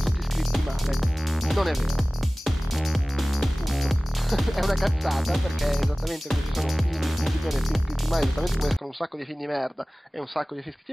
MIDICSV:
0, 0, Header, 1, 3, 480
1, 0, Start_track
1, 0, Tempo, 480000
1, 70, Time_signature, 4, 2, 24, 8
1, 8766, End_track
2, 0, Start_track
2, 0, Title_t, "FM bass"
2, 0, Program_c, 0, 39
2, 69, Note_on_c, 0, 27, 96
2, 533, Note_off_c, 0, 27, 0
2, 789, Note_on_c, 0, 27, 99
2, 1013, Note_off_c, 0, 27, 0
2, 1028, Note_on_c, 0, 39, 100
2, 1388, Note_off_c, 0, 39, 0
2, 1410, Note_on_c, 0, 39, 99
2, 1733, Note_off_c, 0, 39, 0
2, 1748, Note_on_c, 0, 27, 100
2, 2213, Note_off_c, 0, 27, 0
2, 2469, Note_on_c, 0, 27, 99
2, 2693, Note_off_c, 0, 27, 0
2, 2709, Note_on_c, 0, 39, 98
2, 2933, Note_off_c, 0, 39, 0
2, 2949, Note_on_c, 0, 37, 99
2, 3413, Note_off_c, 0, 37, 0
2, 3428, Note_on_c, 0, 27, 98
2, 3653, Note_off_c, 0, 27, 0
2, 3669, Note_on_c, 0, 37, 100
2, 3893, Note_off_c, 0, 37, 0
2, 3909, Note_on_c, 0, 27, 98
2, 4373, Note_off_c, 0, 27, 0
2, 4389, Note_on_c, 0, 27, 99
2, 4613, Note_off_c, 0, 27, 0
2, 4629, Note_on_c, 0, 27, 98
2, 4854, Note_off_c, 0, 27, 0
2, 4870, Note_on_c, 0, 39, 97
2, 5228, Note_off_c, 0, 39, 0
2, 5251, Note_on_c, 0, 39, 99
2, 5574, Note_off_c, 0, 39, 0
2, 5589, Note_on_c, 0, 27, 102
2, 6054, Note_off_c, 0, 27, 0
2, 6309, Note_on_c, 0, 27, 101
2, 6534, Note_off_c, 0, 27, 0
2, 6549, Note_on_c, 0, 39, 101
2, 6774, Note_off_c, 0, 39, 0
2, 7170, Note_on_c, 0, 39, 100
2, 7494, Note_off_c, 0, 39, 0
2, 7509, Note_on_c, 0, 27, 102
2, 7734, Note_off_c, 0, 27, 0
2, 7749, Note_on_c, 0, 27, 96
2, 8214, Note_off_c, 0, 27, 0
2, 8469, Note_on_c, 0, 27, 100
2, 8693, Note_off_c, 0, 27, 0
2, 8709, Note_on_c, 0, 39, 101
2, 8766, Note_off_c, 0, 39, 0
2, 8766, End_track
3, 0, Start_track
3, 0, Title_t, "Drums"
3, 69, Note_on_c, 9, 36, 112
3, 69, Note_on_c, 9, 42, 69
3, 76, Note_on_c, 9, 54, 61
3, 169, Note_off_c, 9, 36, 0
3, 169, Note_off_c, 9, 42, 0
3, 176, Note_off_c, 9, 54, 0
3, 217, Note_on_c, 9, 54, 35
3, 309, Note_on_c, 9, 46, 98
3, 317, Note_off_c, 9, 54, 0
3, 409, Note_off_c, 9, 46, 0
3, 450, Note_on_c, 9, 42, 55
3, 457, Note_on_c, 9, 54, 70
3, 544, Note_on_c, 9, 38, 113
3, 549, Note_off_c, 9, 42, 0
3, 549, Note_on_c, 9, 36, 113
3, 549, Note_on_c, 9, 42, 70
3, 557, Note_off_c, 9, 54, 0
3, 644, Note_off_c, 9, 38, 0
3, 649, Note_off_c, 9, 36, 0
3, 649, Note_off_c, 9, 42, 0
3, 698, Note_on_c, 9, 54, 38
3, 789, Note_on_c, 9, 46, 91
3, 798, Note_off_c, 9, 54, 0
3, 860, Note_on_c, 9, 42, 67
3, 889, Note_off_c, 9, 46, 0
3, 930, Note_off_c, 9, 42, 0
3, 930, Note_on_c, 9, 42, 56
3, 937, Note_on_c, 9, 54, 74
3, 1029, Note_off_c, 9, 42, 0
3, 1029, Note_on_c, 9, 36, 116
3, 1029, Note_on_c, 9, 42, 68
3, 1036, Note_off_c, 9, 54, 0
3, 1036, Note_on_c, 9, 54, 58
3, 1129, Note_off_c, 9, 36, 0
3, 1129, Note_off_c, 9, 42, 0
3, 1136, Note_off_c, 9, 54, 0
3, 1170, Note_on_c, 9, 42, 38
3, 1177, Note_on_c, 9, 54, 35
3, 1268, Note_on_c, 9, 46, 101
3, 1270, Note_off_c, 9, 42, 0
3, 1277, Note_off_c, 9, 54, 0
3, 1368, Note_off_c, 9, 46, 0
3, 1409, Note_on_c, 9, 42, 53
3, 1417, Note_on_c, 9, 54, 69
3, 1504, Note_on_c, 9, 38, 118
3, 1509, Note_off_c, 9, 42, 0
3, 1509, Note_on_c, 9, 36, 113
3, 1509, Note_on_c, 9, 42, 71
3, 1516, Note_off_c, 9, 54, 0
3, 1516, Note_on_c, 9, 54, 61
3, 1604, Note_off_c, 9, 38, 0
3, 1609, Note_off_c, 9, 36, 0
3, 1609, Note_off_c, 9, 42, 0
3, 1616, Note_off_c, 9, 54, 0
3, 1657, Note_on_c, 9, 54, 36
3, 1748, Note_on_c, 9, 46, 91
3, 1757, Note_off_c, 9, 54, 0
3, 1848, Note_off_c, 9, 46, 0
3, 1890, Note_on_c, 9, 42, 53
3, 1898, Note_on_c, 9, 54, 72
3, 1989, Note_off_c, 9, 42, 0
3, 1989, Note_on_c, 9, 36, 116
3, 1989, Note_on_c, 9, 42, 71
3, 1996, Note_off_c, 9, 54, 0
3, 1996, Note_on_c, 9, 54, 58
3, 2089, Note_off_c, 9, 36, 0
3, 2089, Note_off_c, 9, 42, 0
3, 2096, Note_off_c, 9, 54, 0
3, 2138, Note_on_c, 9, 54, 35
3, 2229, Note_on_c, 9, 36, 61
3, 2229, Note_on_c, 9, 46, 102
3, 2238, Note_off_c, 9, 54, 0
3, 2329, Note_off_c, 9, 36, 0
3, 2329, Note_off_c, 9, 46, 0
3, 2370, Note_on_c, 9, 42, 55
3, 2377, Note_on_c, 9, 54, 68
3, 2464, Note_on_c, 9, 38, 119
3, 2469, Note_off_c, 9, 42, 0
3, 2469, Note_on_c, 9, 36, 118
3, 2469, Note_on_c, 9, 42, 67
3, 2476, Note_off_c, 9, 54, 0
3, 2476, Note_on_c, 9, 54, 56
3, 2564, Note_off_c, 9, 38, 0
3, 2569, Note_off_c, 9, 36, 0
3, 2569, Note_off_c, 9, 42, 0
3, 2576, Note_off_c, 9, 54, 0
3, 2618, Note_on_c, 9, 54, 36
3, 2709, Note_on_c, 9, 46, 92
3, 2718, Note_off_c, 9, 54, 0
3, 2780, Note_on_c, 9, 42, 69
3, 2809, Note_off_c, 9, 46, 0
3, 2850, Note_off_c, 9, 42, 0
3, 2850, Note_on_c, 9, 42, 57
3, 2857, Note_on_c, 9, 54, 70
3, 2949, Note_off_c, 9, 42, 0
3, 2949, Note_on_c, 9, 36, 114
3, 2949, Note_on_c, 9, 42, 68
3, 2956, Note_off_c, 9, 54, 0
3, 2956, Note_on_c, 9, 54, 55
3, 3049, Note_off_c, 9, 36, 0
3, 3049, Note_off_c, 9, 42, 0
3, 3056, Note_off_c, 9, 54, 0
3, 3091, Note_on_c, 9, 42, 39
3, 3098, Note_on_c, 9, 54, 34
3, 3184, Note_on_c, 9, 38, 63
3, 3190, Note_on_c, 9, 46, 99
3, 3191, Note_off_c, 9, 42, 0
3, 3198, Note_off_c, 9, 54, 0
3, 3284, Note_off_c, 9, 38, 0
3, 3290, Note_off_c, 9, 46, 0
3, 3331, Note_on_c, 9, 42, 54
3, 3338, Note_on_c, 9, 54, 69
3, 3424, Note_on_c, 9, 38, 121
3, 3429, Note_on_c, 9, 36, 116
3, 3430, Note_off_c, 9, 42, 0
3, 3430, Note_on_c, 9, 42, 71
3, 3437, Note_off_c, 9, 54, 0
3, 3437, Note_on_c, 9, 54, 58
3, 3524, Note_off_c, 9, 38, 0
3, 3529, Note_off_c, 9, 36, 0
3, 3530, Note_off_c, 9, 42, 0
3, 3537, Note_off_c, 9, 54, 0
3, 3578, Note_on_c, 9, 54, 33
3, 3670, Note_on_c, 9, 46, 94
3, 3678, Note_off_c, 9, 54, 0
3, 3770, Note_off_c, 9, 46, 0
3, 3811, Note_on_c, 9, 42, 56
3, 3818, Note_on_c, 9, 54, 72
3, 3909, Note_on_c, 9, 36, 119
3, 3910, Note_off_c, 9, 42, 0
3, 3910, Note_on_c, 9, 42, 72
3, 3917, Note_off_c, 9, 54, 0
3, 3917, Note_on_c, 9, 54, 60
3, 4009, Note_off_c, 9, 36, 0
3, 4010, Note_off_c, 9, 42, 0
3, 4017, Note_off_c, 9, 54, 0
3, 4058, Note_on_c, 9, 54, 33
3, 4150, Note_on_c, 9, 46, 104
3, 4158, Note_off_c, 9, 54, 0
3, 4250, Note_off_c, 9, 46, 0
3, 4291, Note_on_c, 9, 42, 54
3, 4298, Note_on_c, 9, 54, 68
3, 4384, Note_on_c, 9, 38, 124
3, 4389, Note_off_c, 9, 42, 0
3, 4389, Note_on_c, 9, 36, 118
3, 4389, Note_on_c, 9, 42, 69
3, 4396, Note_off_c, 9, 54, 0
3, 4396, Note_on_c, 9, 54, 55
3, 4484, Note_off_c, 9, 38, 0
3, 4489, Note_off_c, 9, 36, 0
3, 4489, Note_off_c, 9, 42, 0
3, 4496, Note_off_c, 9, 54, 0
3, 4538, Note_on_c, 9, 54, 35
3, 4629, Note_on_c, 9, 46, 97
3, 4638, Note_off_c, 9, 54, 0
3, 4699, Note_on_c, 9, 42, 69
3, 4729, Note_off_c, 9, 46, 0
3, 4770, Note_off_c, 9, 42, 0
3, 4770, Note_on_c, 9, 42, 57
3, 4778, Note_on_c, 9, 54, 68
3, 4869, Note_off_c, 9, 42, 0
3, 4869, Note_on_c, 9, 36, 115
3, 4869, Note_on_c, 9, 42, 66
3, 4876, Note_off_c, 9, 54, 0
3, 4876, Note_on_c, 9, 54, 55
3, 4969, Note_off_c, 9, 36, 0
3, 4969, Note_off_c, 9, 42, 0
3, 4976, Note_off_c, 9, 54, 0
3, 5010, Note_on_c, 9, 42, 39
3, 5017, Note_on_c, 9, 54, 34
3, 5109, Note_on_c, 9, 46, 108
3, 5110, Note_off_c, 9, 42, 0
3, 5117, Note_off_c, 9, 54, 0
3, 5209, Note_off_c, 9, 46, 0
3, 5250, Note_on_c, 9, 42, 53
3, 5258, Note_on_c, 9, 54, 66
3, 5344, Note_on_c, 9, 38, 127
3, 5349, Note_off_c, 9, 42, 0
3, 5349, Note_on_c, 9, 36, 116
3, 5349, Note_on_c, 9, 42, 72
3, 5358, Note_off_c, 9, 54, 0
3, 5444, Note_off_c, 9, 38, 0
3, 5449, Note_off_c, 9, 36, 0
3, 5449, Note_off_c, 9, 42, 0
3, 5498, Note_on_c, 9, 54, 32
3, 5589, Note_on_c, 9, 46, 94
3, 5598, Note_off_c, 9, 54, 0
3, 5689, Note_off_c, 9, 46, 0
3, 5731, Note_on_c, 9, 42, 58
3, 5738, Note_on_c, 9, 54, 69
3, 5829, Note_on_c, 9, 36, 122
3, 5830, Note_off_c, 9, 42, 0
3, 5830, Note_on_c, 9, 42, 71
3, 5837, Note_off_c, 9, 54, 0
3, 5837, Note_on_c, 9, 54, 55
3, 5929, Note_off_c, 9, 36, 0
3, 5930, Note_off_c, 9, 42, 0
3, 5937, Note_off_c, 9, 54, 0
3, 5978, Note_on_c, 9, 54, 32
3, 6070, Note_on_c, 9, 46, 110
3, 6078, Note_off_c, 9, 54, 0
3, 6170, Note_off_c, 9, 46, 0
3, 6211, Note_on_c, 9, 42, 52
3, 6218, Note_on_c, 9, 54, 64
3, 6304, Note_on_c, 9, 38, 127
3, 6309, Note_on_c, 9, 36, 124
3, 6310, Note_off_c, 9, 42, 0
3, 6310, Note_on_c, 9, 42, 67
3, 6317, Note_off_c, 9, 54, 0
3, 6317, Note_on_c, 9, 54, 54
3, 6404, Note_off_c, 9, 38, 0
3, 6409, Note_off_c, 9, 36, 0
3, 6410, Note_off_c, 9, 42, 0
3, 6417, Note_off_c, 9, 54, 0
3, 6458, Note_on_c, 9, 54, 33
3, 6550, Note_on_c, 9, 46, 96
3, 6558, Note_off_c, 9, 54, 0
3, 6620, Note_on_c, 9, 42, 67
3, 6650, Note_off_c, 9, 46, 0
3, 6691, Note_off_c, 9, 42, 0
3, 6691, Note_on_c, 9, 42, 56
3, 6698, Note_on_c, 9, 54, 68
3, 6789, Note_on_c, 9, 36, 123
3, 6790, Note_off_c, 9, 42, 0
3, 6790, Note_on_c, 9, 42, 67
3, 6797, Note_off_c, 9, 54, 0
3, 6797, Note_on_c, 9, 54, 53
3, 6889, Note_off_c, 9, 36, 0
3, 6890, Note_off_c, 9, 42, 0
3, 6897, Note_off_c, 9, 54, 0
3, 6931, Note_on_c, 9, 42, 36
3, 6938, Note_on_c, 9, 54, 31
3, 7024, Note_on_c, 9, 38, 63
3, 7029, Note_on_c, 9, 46, 110
3, 7031, Note_off_c, 9, 42, 0
3, 7038, Note_off_c, 9, 54, 0
3, 7124, Note_off_c, 9, 38, 0
3, 7129, Note_off_c, 9, 46, 0
3, 7170, Note_on_c, 9, 42, 54
3, 7178, Note_on_c, 9, 54, 65
3, 7264, Note_on_c, 9, 38, 126
3, 7269, Note_off_c, 9, 42, 0
3, 7269, Note_on_c, 9, 36, 122
3, 7269, Note_on_c, 9, 42, 67
3, 7276, Note_off_c, 9, 54, 0
3, 7276, Note_on_c, 9, 54, 56
3, 7364, Note_off_c, 9, 38, 0
3, 7369, Note_off_c, 9, 36, 0
3, 7369, Note_off_c, 9, 42, 0
3, 7376, Note_off_c, 9, 54, 0
3, 7418, Note_on_c, 9, 54, 32
3, 7509, Note_on_c, 9, 46, 96
3, 7518, Note_off_c, 9, 54, 0
3, 7609, Note_off_c, 9, 46, 0
3, 7650, Note_on_c, 9, 42, 54
3, 7658, Note_on_c, 9, 54, 66
3, 7749, Note_off_c, 9, 42, 0
3, 7749, Note_on_c, 9, 36, 124
3, 7749, Note_on_c, 9, 42, 67
3, 7756, Note_off_c, 9, 54, 0
3, 7756, Note_on_c, 9, 54, 56
3, 7849, Note_off_c, 9, 36, 0
3, 7849, Note_off_c, 9, 42, 0
3, 7856, Note_off_c, 9, 54, 0
3, 7898, Note_on_c, 9, 54, 32
3, 7989, Note_on_c, 9, 46, 108
3, 7998, Note_off_c, 9, 54, 0
3, 8089, Note_off_c, 9, 46, 0
3, 8131, Note_on_c, 9, 42, 52
3, 8139, Note_on_c, 9, 54, 64
3, 8225, Note_on_c, 9, 38, 123
3, 8229, Note_on_c, 9, 36, 125
3, 8230, Note_off_c, 9, 42, 0
3, 8230, Note_on_c, 9, 42, 64
3, 8238, Note_off_c, 9, 54, 0
3, 8324, Note_off_c, 9, 38, 0
3, 8329, Note_off_c, 9, 36, 0
3, 8330, Note_off_c, 9, 42, 0
3, 8378, Note_on_c, 9, 54, 34
3, 8470, Note_on_c, 9, 46, 100
3, 8478, Note_off_c, 9, 54, 0
3, 8540, Note_on_c, 9, 42, 65
3, 8570, Note_off_c, 9, 46, 0
3, 8611, Note_off_c, 9, 42, 0
3, 8611, Note_on_c, 9, 42, 53
3, 8618, Note_on_c, 9, 54, 66
3, 8709, Note_on_c, 9, 36, 127
3, 8710, Note_off_c, 9, 42, 0
3, 8710, Note_on_c, 9, 42, 66
3, 8717, Note_off_c, 9, 54, 0
3, 8717, Note_on_c, 9, 54, 52
3, 8766, Note_off_c, 9, 36, 0
3, 8766, Note_off_c, 9, 42, 0
3, 8766, Note_off_c, 9, 54, 0
3, 8766, End_track
0, 0, End_of_file